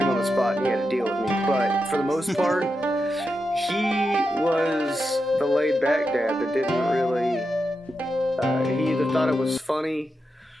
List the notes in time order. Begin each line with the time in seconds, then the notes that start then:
Already playing: C3 G3 F5
0.01 F4
0.16 D5
0.57 D4 C5
0.65 C4
1.00 F5 G5
1.06 F4
1.24 G3 G5
1.30 G4
1.37 G4
1.44 G4
1.54 G4
1.60 G4
1.70 G4
1.82 G4
1.94 F4
2.34 D5
2.38 D4
2.54 C5
2.62 C4
2.76 D5
2.83 D4
3.19 F5 G5
3.25 F4 F5
3.62 F5
3.68 F4 F5
3.84 G5
3.91 G4 G5
4.05 G5 A5
4.12 G4 G5
4.26 F5
4.37 F4
4.46 F4
4.52 F4 D5
4.58 F4
4.66 F4
4.72 F4
4.80 F4
4.88 F4
4.96 C4 C5
5.01 C5
5.82 D4 D5
6.05 C4 C5
6.23 D5 F5
6.29 D4 D5
6.63 G4
6.68 F3 F4 F5
7.14 F5
7.36 D5
7.93 D5
7.99 C4 C5
8.41 C3 C4 C5
8.51 D5
8.59 C5
8.65 G3 D5
8.75 C5
8.85 C4 D5
8.91 C5
8.99 D5
9.06 D4 C5
9.14 D5
9.23 C5
9.30 G4 D5
9.39 C5